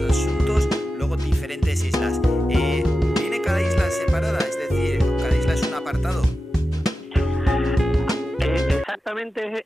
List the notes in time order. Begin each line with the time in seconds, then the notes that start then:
Already playing: C4 D#4 F4 G#4 A#4
0.09 C#2 C4 D#4 F4 G#4, kick, closed hi-hat
0.26 snare, closed hi-hat
0.39 C#2, kick, closed hi-hat
0.57 kick, closed hi-hat
0.71 snare
0.88 closed hi-hat
1.01 C#2, closed hi-hat
1.17 snare, closed hi-hat
1.32 kick, closed hi-hat
1.48 closed hi-hat
1.62 F2, kick, closed hi-hat
1.79 snare, closed hi-hat
1.93 C#2 B3 D#4 F4 G#4, snare
2.09 closed hi-hat
2.24 B1 B3 D#4 F4 A#4, kick, closed hi-hat
2.40 closed hi-hat
2.54 D#2 C#4 F4 F#4 A#4, kick, closed hi-hat
2.70 snare, closed hi-hat
2.84 D#2 G#4, kick, closed hi-hat
3.01 kick, closed hi-hat
3.16 snare
3.32 closed hi-hat
3.46 F2 C#5, closed hi-hat
3.63 snare, closed hi-hat
3.77 kick, closed hi-hat
3.94 closed hi-hat
4.08 D#2 C5, kick, closed hi-hat
4.25 snare, closed hi-hat
4.40 snare
4.55 closed hi-hat
4.70 F#1 C#4 F4 F#4 G#4 A#4, closed hi-hat
4.86 closed hi-hat
4.95 A#4
5.00 B1 C#4 D#4 F#4 G#4 B4, kick, closed hi-hat
5.17 snare, closed hi-hat
5.31 B1, kick, closed hi-hat
5.48 kick, closed hi-hat
5.62 snare
5.79 closed hi-hat
5.93 B1, open hi-hat
6.09 snare, closed hi-hat
6.24 kick, closed hi-hat
6.54 D#2, kick, closed hi-hat
6.71 snare, closed hi-hat
6.86 snare
7.02 closed hi-hat
7.15 F1 C#4 D#4 F#4 G#4, kick, open hi-hat
7.33 closed hi-hat
7.46 A#1 C4 C#4 F4 G#4, kick, closed hi-hat
7.63 snare, closed hi-hat
7.77 A#1 G#4, kick, closed hi-hat
7.94 kick, closed hi-hat
8.09 snare
8.26 closed hi-hat
8.34 B4
8.39 C2 C5, closed hi-hat
8.55 snare, closed hi-hat
8.70 C#5, kick, closed hi-hat